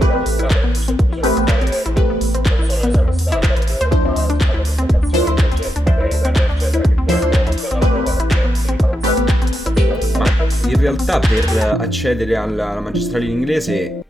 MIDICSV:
0, 0, Header, 1, 7, 480
1, 0, Start_track
1, 0, Tempo, 487805
1, 17, Time_signature, 4, 2, 24, 8
1, 13797, End_track
2, 0, Start_track
2, 0, Title_t, "Synth stab"
2, 0, Program_c, 0, 62
2, 9, Note_on_c, 0, 57, 99
2, 14, Note_on_c, 0, 60, 90
2, 18, Note_on_c, 0, 67, 88
2, 23, Note_on_c, 0, 71, 111
2, 1186, Note_off_c, 0, 57, 0
2, 1189, Note_off_c, 0, 60, 0
2, 1191, Note_off_c, 0, 67, 0
2, 1194, Note_off_c, 0, 71, 0
2, 1209, Note_on_c, 0, 57, 85
2, 1214, Note_on_c, 0, 60, 75
2, 1218, Note_on_c, 0, 67, 74
2, 1223, Note_on_c, 0, 71, 93
2, 1906, Note_off_c, 0, 57, 0
2, 1909, Note_off_c, 0, 60, 0
2, 1911, Note_off_c, 0, 67, 0
2, 1914, Note_off_c, 0, 71, 0
2, 1929, Note_on_c, 0, 57, 87
2, 1934, Note_on_c, 0, 60, 79
2, 1938, Note_on_c, 0, 67, 79
2, 1943, Note_on_c, 0, 71, 92
2, 3106, Note_off_c, 0, 57, 0
2, 3109, Note_off_c, 0, 60, 0
2, 3111, Note_off_c, 0, 67, 0
2, 3114, Note_off_c, 0, 71, 0
2, 3849, Note_on_c, 0, 53, 100
2, 3854, Note_on_c, 0, 62, 92
2, 3859, Note_on_c, 0, 64, 91
2, 3864, Note_on_c, 0, 72, 108
2, 5027, Note_off_c, 0, 53, 0
2, 5029, Note_off_c, 0, 62, 0
2, 5031, Note_off_c, 0, 64, 0
2, 5034, Note_off_c, 0, 72, 0
2, 5049, Note_on_c, 0, 53, 90
2, 5054, Note_on_c, 0, 62, 78
2, 5059, Note_on_c, 0, 64, 82
2, 5064, Note_on_c, 0, 72, 94
2, 5747, Note_off_c, 0, 53, 0
2, 5749, Note_off_c, 0, 62, 0
2, 5751, Note_off_c, 0, 64, 0
2, 5754, Note_off_c, 0, 72, 0
2, 5769, Note_on_c, 0, 53, 86
2, 5774, Note_on_c, 0, 62, 76
2, 5778, Note_on_c, 0, 64, 78
2, 5783, Note_on_c, 0, 72, 93
2, 6946, Note_off_c, 0, 53, 0
2, 6949, Note_off_c, 0, 62, 0
2, 6951, Note_off_c, 0, 64, 0
2, 6954, Note_off_c, 0, 72, 0
2, 6969, Note_on_c, 0, 53, 94
2, 6974, Note_on_c, 0, 62, 86
2, 6979, Note_on_c, 0, 64, 89
2, 6983, Note_on_c, 0, 72, 108
2, 7667, Note_off_c, 0, 53, 0
2, 7669, Note_off_c, 0, 62, 0
2, 7671, Note_off_c, 0, 64, 0
2, 7674, Note_off_c, 0, 72, 0
2, 7689, Note_on_c, 0, 57, 100
2, 7694, Note_on_c, 0, 60, 89
2, 7699, Note_on_c, 0, 67, 94
2, 7704, Note_on_c, 0, 71, 111
2, 8867, Note_off_c, 0, 57, 0
2, 8869, Note_off_c, 0, 60, 0
2, 8872, Note_off_c, 0, 67, 0
2, 8874, Note_off_c, 0, 71, 0
2, 8889, Note_on_c, 0, 57, 87
2, 8894, Note_on_c, 0, 60, 82
2, 8899, Note_on_c, 0, 67, 79
2, 8904, Note_on_c, 0, 71, 93
2, 9587, Note_off_c, 0, 57, 0
2, 9589, Note_off_c, 0, 60, 0
2, 9591, Note_off_c, 0, 67, 0
2, 9594, Note_off_c, 0, 71, 0
2, 9609, Note_on_c, 0, 57, 86
2, 9614, Note_on_c, 0, 60, 79
2, 9618, Note_on_c, 0, 67, 81
2, 9623, Note_on_c, 0, 71, 96
2, 10787, Note_off_c, 0, 57, 0
2, 10789, Note_off_c, 0, 60, 0
2, 10791, Note_off_c, 0, 67, 0
2, 10794, Note_off_c, 0, 71, 0
2, 11529, Note_on_c, 0, 53, 100
2, 11534, Note_on_c, 0, 62, 85
2, 11539, Note_on_c, 0, 64, 88
2, 11543, Note_on_c, 0, 72, 103
2, 12707, Note_off_c, 0, 53, 0
2, 12709, Note_off_c, 0, 62, 0
2, 12712, Note_off_c, 0, 64, 0
2, 12714, Note_off_c, 0, 72, 0
2, 12729, Note_on_c, 0, 53, 83
2, 12734, Note_on_c, 0, 62, 75
2, 12739, Note_on_c, 0, 64, 78
2, 12744, Note_on_c, 0, 72, 91
2, 13427, Note_off_c, 0, 53, 0
2, 13429, Note_off_c, 0, 62, 0
2, 13431, Note_off_c, 0, 64, 0
2, 13434, Note_off_c, 0, 72, 0
2, 13449, Note_on_c, 0, 53, 82
2, 13454, Note_on_c, 0, 62, 73
2, 13459, Note_on_c, 0, 64, 78
2, 13464, Note_on_c, 0, 72, 93
2, 13797, Note_off_c, 0, 53, 0
2, 13797, Note_off_c, 0, 62, 0
2, 13797, Note_off_c, 0, 64, 0
2, 13797, Note_off_c, 0, 72, 0
2, 13797, End_track
3, 0, Start_track
3, 0, Title_t, "Analog synth pad"
3, 0, Program_c, 1, 89
3, 11537, Note_on_c, 1, 53, 69
3, 11537, Note_on_c, 1, 60, 75
3, 11537, Note_on_c, 1, 64, 72
3, 11537, Note_on_c, 1, 74, 85
3, 13797, Note_off_c, 1, 53, 0
3, 13797, Note_off_c, 1, 60, 0
3, 13797, Note_off_c, 1, 64, 0
3, 13797, Note_off_c, 1, 74, 0
3, 13797, End_track
4, 0, Start_track
4, 0, Title_t, "Synth arpeggio sound"
4, 0, Program_c, 2, 84
4, 147, Note_on_c, 2, 60, 78
4, 211, Note_off_c, 2, 60, 0
4, 387, Note_on_c, 2, 64, 75
4, 451, Note_off_c, 2, 64, 0
4, 627, Note_on_c, 2, 59, 77
4, 723, Note_off_c, 2, 59, 0
4, 867, Note_on_c, 2, 60, 76
4, 931, Note_off_c, 2, 60, 0
4, 1107, Note_on_c, 2, 64, 76
4, 1171, Note_off_c, 2, 64, 0
4, 1347, Note_on_c, 2, 59, 83
4, 1443, Note_off_c, 2, 59, 0
4, 1587, Note_on_c, 2, 60, 81
4, 1651, Note_off_c, 2, 60, 0
4, 1827, Note_on_c, 2, 64, 77
4, 1891, Note_off_c, 2, 64, 0
4, 2067, Note_on_c, 2, 59, 77
4, 2163, Note_off_c, 2, 59, 0
4, 2307, Note_on_c, 2, 60, 77
4, 2371, Note_off_c, 2, 60, 0
4, 2547, Note_on_c, 2, 64, 82
4, 2611, Note_off_c, 2, 64, 0
4, 2787, Note_on_c, 2, 59, 77
4, 2883, Note_off_c, 2, 59, 0
4, 3027, Note_on_c, 2, 60, 75
4, 3091, Note_off_c, 2, 60, 0
4, 3267, Note_on_c, 2, 64, 107
4, 3363, Note_off_c, 2, 64, 0
4, 3508, Note_on_c, 2, 71, 76
4, 3603, Note_off_c, 2, 71, 0
4, 3747, Note_on_c, 2, 72, 100
4, 3786, Note_off_c, 2, 72, 0
4, 3987, Note_on_c, 2, 60, 79
4, 4083, Note_off_c, 2, 60, 0
4, 4228, Note_on_c, 2, 62, 77
4, 4291, Note_off_c, 2, 62, 0
4, 4467, Note_on_c, 2, 64, 83
4, 4531, Note_off_c, 2, 64, 0
4, 4707, Note_on_c, 2, 60, 78
4, 4803, Note_off_c, 2, 60, 0
4, 4947, Note_on_c, 2, 62, 75
4, 5011, Note_off_c, 2, 62, 0
4, 5187, Note_on_c, 2, 64, 80
4, 5251, Note_off_c, 2, 64, 0
4, 5427, Note_on_c, 2, 60, 76
4, 5523, Note_off_c, 2, 60, 0
4, 5667, Note_on_c, 2, 62, 73
4, 5731, Note_off_c, 2, 62, 0
4, 5908, Note_on_c, 2, 64, 77
4, 5971, Note_off_c, 2, 64, 0
4, 6148, Note_on_c, 2, 60, 78
4, 6243, Note_off_c, 2, 60, 0
4, 6388, Note_on_c, 2, 62, 76
4, 6451, Note_off_c, 2, 62, 0
4, 6628, Note_on_c, 2, 64, 80
4, 6691, Note_off_c, 2, 64, 0
4, 6868, Note_on_c, 2, 60, 76
4, 6963, Note_off_c, 2, 60, 0
4, 7108, Note_on_c, 2, 62, 84
4, 7171, Note_off_c, 2, 62, 0
4, 7347, Note_on_c, 2, 64, 78
4, 7411, Note_off_c, 2, 64, 0
4, 7588, Note_on_c, 2, 60, 78
4, 7683, Note_off_c, 2, 60, 0
4, 7828, Note_on_c, 2, 60, 74
4, 7891, Note_off_c, 2, 60, 0
4, 8067, Note_on_c, 2, 64, 74
4, 8131, Note_off_c, 2, 64, 0
4, 8307, Note_on_c, 2, 59, 75
4, 8403, Note_off_c, 2, 59, 0
4, 8547, Note_on_c, 2, 60, 77
4, 8611, Note_off_c, 2, 60, 0
4, 8787, Note_on_c, 2, 64, 75
4, 8851, Note_off_c, 2, 64, 0
4, 9027, Note_on_c, 2, 59, 79
4, 9123, Note_off_c, 2, 59, 0
4, 9267, Note_on_c, 2, 60, 80
4, 9331, Note_off_c, 2, 60, 0
4, 9507, Note_on_c, 2, 64, 78
4, 9571, Note_off_c, 2, 64, 0
4, 9747, Note_on_c, 2, 59, 76
4, 9843, Note_off_c, 2, 59, 0
4, 9987, Note_on_c, 2, 60, 79
4, 10051, Note_off_c, 2, 60, 0
4, 10227, Note_on_c, 2, 64, 82
4, 10291, Note_off_c, 2, 64, 0
4, 10467, Note_on_c, 2, 59, 77
4, 10563, Note_off_c, 2, 59, 0
4, 10707, Note_on_c, 2, 60, 73
4, 10771, Note_off_c, 2, 60, 0
4, 10816, Note_on_c, 2, 60, 75
4, 10893, Note_off_c, 2, 60, 0
4, 10947, Note_on_c, 2, 67, 81
4, 11011, Note_off_c, 2, 67, 0
4, 11187, Note_on_c, 2, 71, 76
4, 11283, Note_off_c, 2, 71, 0
4, 11296, Note_on_c, 2, 67, 77
4, 11373, Note_off_c, 2, 67, 0
4, 11427, Note_on_c, 2, 69, 79
4, 11466, Note_off_c, 2, 69, 0
4, 13797, End_track
5, 0, Start_track
5, 0, Title_t, "Sub bass"
5, 0, Program_c, 3, 38
5, 0, Note_on_c, 3, 33, 96
5, 221, Note_off_c, 3, 33, 0
5, 256, Note_on_c, 3, 33, 103
5, 585, Note_off_c, 3, 33, 0
5, 627, Note_on_c, 3, 33, 98
5, 941, Note_off_c, 3, 33, 0
5, 976, Note_on_c, 3, 33, 85
5, 1305, Note_off_c, 3, 33, 0
5, 1347, Note_on_c, 3, 33, 92
5, 1534, Note_off_c, 3, 33, 0
5, 1587, Note_on_c, 3, 33, 98
5, 1674, Note_off_c, 3, 33, 0
5, 1827, Note_on_c, 3, 33, 90
5, 2141, Note_off_c, 3, 33, 0
5, 2176, Note_on_c, 3, 33, 105
5, 2505, Note_off_c, 3, 33, 0
5, 2547, Note_on_c, 3, 33, 102
5, 2897, Note_on_c, 3, 40, 98
5, 2911, Note_off_c, 3, 33, 0
5, 3267, Note_on_c, 3, 28, 89
5, 3282, Note_off_c, 3, 40, 0
5, 3454, Note_off_c, 3, 28, 0
5, 3507, Note_on_c, 3, 33, 97
5, 3694, Note_off_c, 3, 33, 0
5, 3747, Note_on_c, 3, 38, 91
5, 4061, Note_off_c, 3, 38, 0
5, 4097, Note_on_c, 3, 38, 100
5, 4425, Note_off_c, 3, 38, 0
5, 4467, Note_on_c, 3, 38, 95
5, 4781, Note_off_c, 3, 38, 0
5, 4816, Note_on_c, 3, 38, 87
5, 5145, Note_off_c, 3, 38, 0
5, 5187, Note_on_c, 3, 38, 93
5, 5374, Note_off_c, 3, 38, 0
5, 5427, Note_on_c, 3, 38, 98
5, 5514, Note_off_c, 3, 38, 0
5, 5667, Note_on_c, 3, 38, 91
5, 5981, Note_off_c, 3, 38, 0
5, 6016, Note_on_c, 3, 38, 106
5, 6345, Note_off_c, 3, 38, 0
5, 6387, Note_on_c, 3, 38, 98
5, 6701, Note_off_c, 3, 38, 0
5, 6737, Note_on_c, 3, 38, 86
5, 7065, Note_off_c, 3, 38, 0
5, 7107, Note_on_c, 3, 38, 94
5, 7294, Note_off_c, 3, 38, 0
5, 7347, Note_on_c, 3, 38, 104
5, 7434, Note_off_c, 3, 38, 0
5, 7587, Note_on_c, 3, 33, 93
5, 7901, Note_off_c, 3, 33, 0
5, 7936, Note_on_c, 3, 33, 96
5, 8265, Note_off_c, 3, 33, 0
5, 8307, Note_on_c, 3, 33, 104
5, 8621, Note_off_c, 3, 33, 0
5, 8656, Note_on_c, 3, 33, 85
5, 8985, Note_off_c, 3, 33, 0
5, 9027, Note_on_c, 3, 33, 92
5, 9214, Note_off_c, 3, 33, 0
5, 9267, Note_on_c, 3, 33, 103
5, 9354, Note_off_c, 3, 33, 0
5, 9507, Note_on_c, 3, 33, 96
5, 9821, Note_off_c, 3, 33, 0
5, 9856, Note_on_c, 3, 33, 101
5, 10185, Note_off_c, 3, 33, 0
5, 10227, Note_on_c, 3, 33, 101
5, 10541, Note_off_c, 3, 33, 0
5, 10576, Note_on_c, 3, 33, 85
5, 10905, Note_off_c, 3, 33, 0
5, 10947, Note_on_c, 3, 33, 92
5, 11187, Note_on_c, 3, 40, 82
5, 11202, Note_off_c, 3, 33, 0
5, 11428, Note_on_c, 3, 33, 83
5, 11442, Note_off_c, 3, 40, 0
5, 11514, Note_off_c, 3, 33, 0
5, 13797, End_track
6, 0, Start_track
6, 0, Title_t, "Sub drop"
6, 0, Program_c, 4, 103
6, 11536, Note_on_c, 4, 60, 69
6, 13456, Note_off_c, 4, 60, 0
6, 13797, End_track
7, 0, Start_track
7, 0, Title_t, "Drums"
7, 16, Note_on_c, 9, 36, 125
7, 16, Note_on_c, 9, 42, 63
7, 115, Note_off_c, 9, 36, 0
7, 115, Note_off_c, 9, 42, 0
7, 256, Note_on_c, 9, 46, 108
7, 355, Note_off_c, 9, 46, 0
7, 387, Note_on_c, 9, 42, 51
7, 486, Note_off_c, 9, 42, 0
7, 496, Note_on_c, 9, 36, 125
7, 496, Note_on_c, 9, 42, 65
7, 498, Note_on_c, 9, 39, 116
7, 595, Note_off_c, 9, 36, 0
7, 595, Note_off_c, 9, 42, 0
7, 596, Note_off_c, 9, 39, 0
7, 736, Note_on_c, 9, 46, 112
7, 835, Note_off_c, 9, 46, 0
7, 867, Note_on_c, 9, 42, 51
7, 966, Note_off_c, 9, 42, 0
7, 976, Note_on_c, 9, 36, 122
7, 976, Note_on_c, 9, 42, 60
7, 1075, Note_off_c, 9, 36, 0
7, 1075, Note_off_c, 9, 42, 0
7, 1216, Note_on_c, 9, 46, 107
7, 1315, Note_off_c, 9, 46, 0
7, 1348, Note_on_c, 9, 42, 51
7, 1446, Note_off_c, 9, 42, 0
7, 1456, Note_on_c, 9, 36, 126
7, 1457, Note_on_c, 9, 42, 64
7, 1458, Note_on_c, 9, 39, 121
7, 1555, Note_off_c, 9, 36, 0
7, 1555, Note_off_c, 9, 42, 0
7, 1556, Note_off_c, 9, 39, 0
7, 1588, Note_on_c, 9, 42, 50
7, 1642, Note_off_c, 9, 42, 0
7, 1642, Note_on_c, 9, 42, 62
7, 1696, Note_on_c, 9, 46, 110
7, 1740, Note_off_c, 9, 42, 0
7, 1795, Note_off_c, 9, 46, 0
7, 1828, Note_on_c, 9, 42, 51
7, 1926, Note_off_c, 9, 42, 0
7, 1936, Note_on_c, 9, 36, 120
7, 1936, Note_on_c, 9, 42, 65
7, 2035, Note_off_c, 9, 36, 0
7, 2035, Note_off_c, 9, 42, 0
7, 2176, Note_on_c, 9, 46, 102
7, 2275, Note_off_c, 9, 46, 0
7, 2307, Note_on_c, 9, 42, 49
7, 2406, Note_off_c, 9, 42, 0
7, 2416, Note_on_c, 9, 36, 122
7, 2416, Note_on_c, 9, 42, 62
7, 2418, Note_on_c, 9, 39, 112
7, 2515, Note_off_c, 9, 36, 0
7, 2515, Note_off_c, 9, 42, 0
7, 2516, Note_off_c, 9, 39, 0
7, 2656, Note_on_c, 9, 46, 106
7, 2755, Note_off_c, 9, 46, 0
7, 2787, Note_on_c, 9, 42, 50
7, 2886, Note_off_c, 9, 42, 0
7, 2896, Note_on_c, 9, 36, 127
7, 2896, Note_on_c, 9, 42, 57
7, 2995, Note_off_c, 9, 36, 0
7, 2995, Note_off_c, 9, 42, 0
7, 3136, Note_on_c, 9, 46, 102
7, 3235, Note_off_c, 9, 46, 0
7, 3268, Note_on_c, 9, 42, 51
7, 3366, Note_off_c, 9, 42, 0
7, 3376, Note_on_c, 9, 36, 124
7, 3376, Note_on_c, 9, 42, 65
7, 3377, Note_on_c, 9, 39, 118
7, 3475, Note_off_c, 9, 36, 0
7, 3475, Note_off_c, 9, 42, 0
7, 3476, Note_off_c, 9, 39, 0
7, 3507, Note_on_c, 9, 42, 50
7, 3562, Note_off_c, 9, 42, 0
7, 3562, Note_on_c, 9, 42, 64
7, 3616, Note_on_c, 9, 46, 109
7, 3660, Note_off_c, 9, 42, 0
7, 3715, Note_off_c, 9, 46, 0
7, 3748, Note_on_c, 9, 42, 50
7, 3846, Note_off_c, 9, 42, 0
7, 3856, Note_on_c, 9, 36, 120
7, 3857, Note_on_c, 9, 42, 62
7, 3955, Note_off_c, 9, 36, 0
7, 3955, Note_off_c, 9, 42, 0
7, 4097, Note_on_c, 9, 46, 106
7, 4195, Note_off_c, 9, 46, 0
7, 4228, Note_on_c, 9, 42, 49
7, 4326, Note_off_c, 9, 42, 0
7, 4336, Note_on_c, 9, 36, 115
7, 4336, Note_on_c, 9, 42, 63
7, 4338, Note_on_c, 9, 39, 106
7, 4435, Note_off_c, 9, 36, 0
7, 4435, Note_off_c, 9, 42, 0
7, 4436, Note_off_c, 9, 39, 0
7, 4576, Note_on_c, 9, 46, 107
7, 4675, Note_off_c, 9, 46, 0
7, 4708, Note_on_c, 9, 42, 50
7, 4806, Note_off_c, 9, 42, 0
7, 4816, Note_on_c, 9, 36, 113
7, 4817, Note_on_c, 9, 42, 61
7, 4915, Note_off_c, 9, 36, 0
7, 4915, Note_off_c, 9, 42, 0
7, 5056, Note_on_c, 9, 46, 102
7, 5155, Note_off_c, 9, 46, 0
7, 5188, Note_on_c, 9, 42, 50
7, 5286, Note_off_c, 9, 42, 0
7, 5296, Note_on_c, 9, 36, 120
7, 5296, Note_on_c, 9, 42, 64
7, 5298, Note_on_c, 9, 39, 117
7, 5395, Note_off_c, 9, 36, 0
7, 5395, Note_off_c, 9, 42, 0
7, 5396, Note_off_c, 9, 39, 0
7, 5428, Note_on_c, 9, 42, 48
7, 5482, Note_off_c, 9, 42, 0
7, 5482, Note_on_c, 9, 42, 64
7, 5536, Note_on_c, 9, 46, 101
7, 5580, Note_off_c, 9, 42, 0
7, 5635, Note_off_c, 9, 46, 0
7, 5667, Note_on_c, 9, 42, 50
7, 5766, Note_off_c, 9, 42, 0
7, 5776, Note_on_c, 9, 36, 113
7, 5776, Note_on_c, 9, 42, 65
7, 5875, Note_off_c, 9, 36, 0
7, 5875, Note_off_c, 9, 42, 0
7, 6016, Note_on_c, 9, 46, 99
7, 6114, Note_off_c, 9, 46, 0
7, 6147, Note_on_c, 9, 42, 50
7, 6246, Note_off_c, 9, 42, 0
7, 6256, Note_on_c, 9, 36, 114
7, 6256, Note_on_c, 9, 42, 65
7, 6257, Note_on_c, 9, 39, 109
7, 6354, Note_off_c, 9, 42, 0
7, 6355, Note_off_c, 9, 36, 0
7, 6356, Note_off_c, 9, 39, 0
7, 6496, Note_on_c, 9, 46, 102
7, 6594, Note_off_c, 9, 46, 0
7, 6627, Note_on_c, 9, 42, 50
7, 6726, Note_off_c, 9, 42, 0
7, 6736, Note_on_c, 9, 36, 115
7, 6736, Note_on_c, 9, 42, 62
7, 6834, Note_off_c, 9, 42, 0
7, 6835, Note_off_c, 9, 36, 0
7, 6976, Note_on_c, 9, 46, 98
7, 7074, Note_off_c, 9, 46, 0
7, 7107, Note_on_c, 9, 42, 52
7, 7206, Note_off_c, 9, 42, 0
7, 7216, Note_on_c, 9, 36, 114
7, 7216, Note_on_c, 9, 42, 66
7, 7217, Note_on_c, 9, 39, 114
7, 7315, Note_off_c, 9, 36, 0
7, 7315, Note_off_c, 9, 42, 0
7, 7316, Note_off_c, 9, 39, 0
7, 7347, Note_on_c, 9, 42, 53
7, 7402, Note_off_c, 9, 42, 0
7, 7402, Note_on_c, 9, 42, 68
7, 7456, Note_on_c, 9, 46, 105
7, 7500, Note_off_c, 9, 42, 0
7, 7554, Note_off_c, 9, 46, 0
7, 7587, Note_on_c, 9, 42, 54
7, 7685, Note_off_c, 9, 42, 0
7, 7696, Note_on_c, 9, 36, 111
7, 7696, Note_on_c, 9, 42, 69
7, 7794, Note_off_c, 9, 42, 0
7, 7795, Note_off_c, 9, 36, 0
7, 7936, Note_on_c, 9, 46, 105
7, 8034, Note_off_c, 9, 46, 0
7, 8067, Note_on_c, 9, 42, 54
7, 8165, Note_off_c, 9, 42, 0
7, 8176, Note_on_c, 9, 36, 115
7, 8176, Note_on_c, 9, 42, 66
7, 8177, Note_on_c, 9, 39, 120
7, 8274, Note_off_c, 9, 42, 0
7, 8275, Note_off_c, 9, 36, 0
7, 8276, Note_off_c, 9, 39, 0
7, 8416, Note_on_c, 9, 46, 105
7, 8514, Note_off_c, 9, 46, 0
7, 8547, Note_on_c, 9, 42, 52
7, 8645, Note_off_c, 9, 42, 0
7, 8656, Note_on_c, 9, 36, 115
7, 8656, Note_on_c, 9, 42, 66
7, 8754, Note_off_c, 9, 42, 0
7, 8755, Note_off_c, 9, 36, 0
7, 8896, Note_on_c, 9, 46, 100
7, 8994, Note_off_c, 9, 46, 0
7, 9027, Note_on_c, 9, 42, 55
7, 9126, Note_off_c, 9, 42, 0
7, 9136, Note_on_c, 9, 36, 115
7, 9136, Note_on_c, 9, 42, 71
7, 9137, Note_on_c, 9, 39, 112
7, 9234, Note_off_c, 9, 42, 0
7, 9235, Note_off_c, 9, 36, 0
7, 9236, Note_off_c, 9, 39, 0
7, 9267, Note_on_c, 9, 42, 53
7, 9322, Note_off_c, 9, 42, 0
7, 9322, Note_on_c, 9, 42, 66
7, 9376, Note_on_c, 9, 46, 98
7, 9420, Note_off_c, 9, 42, 0
7, 9474, Note_off_c, 9, 46, 0
7, 9507, Note_on_c, 9, 42, 56
7, 9606, Note_off_c, 9, 42, 0
7, 9616, Note_on_c, 9, 36, 112
7, 9616, Note_on_c, 9, 42, 71
7, 9714, Note_off_c, 9, 42, 0
7, 9715, Note_off_c, 9, 36, 0
7, 9856, Note_on_c, 9, 46, 102
7, 9955, Note_off_c, 9, 46, 0
7, 9987, Note_on_c, 9, 42, 53
7, 10086, Note_off_c, 9, 42, 0
7, 10096, Note_on_c, 9, 36, 115
7, 10096, Note_on_c, 9, 42, 71
7, 10097, Note_on_c, 9, 39, 119
7, 10194, Note_off_c, 9, 42, 0
7, 10195, Note_off_c, 9, 36, 0
7, 10196, Note_off_c, 9, 39, 0
7, 10336, Note_on_c, 9, 46, 102
7, 10435, Note_off_c, 9, 46, 0
7, 10467, Note_on_c, 9, 42, 57
7, 10566, Note_off_c, 9, 42, 0
7, 10576, Note_on_c, 9, 36, 113
7, 10576, Note_on_c, 9, 42, 68
7, 10675, Note_off_c, 9, 36, 0
7, 10675, Note_off_c, 9, 42, 0
7, 10816, Note_on_c, 9, 46, 101
7, 10915, Note_off_c, 9, 46, 0
7, 10947, Note_on_c, 9, 42, 57
7, 11046, Note_off_c, 9, 42, 0
7, 11056, Note_on_c, 9, 36, 114
7, 11056, Note_on_c, 9, 42, 72
7, 11058, Note_on_c, 9, 39, 126
7, 11155, Note_off_c, 9, 36, 0
7, 11155, Note_off_c, 9, 42, 0
7, 11156, Note_off_c, 9, 39, 0
7, 11187, Note_on_c, 9, 42, 56
7, 11242, Note_off_c, 9, 42, 0
7, 11242, Note_on_c, 9, 42, 73
7, 11296, Note_on_c, 9, 46, 103
7, 11340, Note_off_c, 9, 42, 0
7, 11394, Note_off_c, 9, 46, 0
7, 11427, Note_on_c, 9, 42, 57
7, 11525, Note_off_c, 9, 42, 0
7, 13797, End_track
0, 0, End_of_file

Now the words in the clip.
in magistrale c'è bisogno di fare non sono esami standard, ma si fanno presentazioni, progetti, paper, eccetera, che ti mettono proprio alla prova perché devi fare un sacco di presentazioni. Ma in realtà per accedere alla, alla magistrale in inglese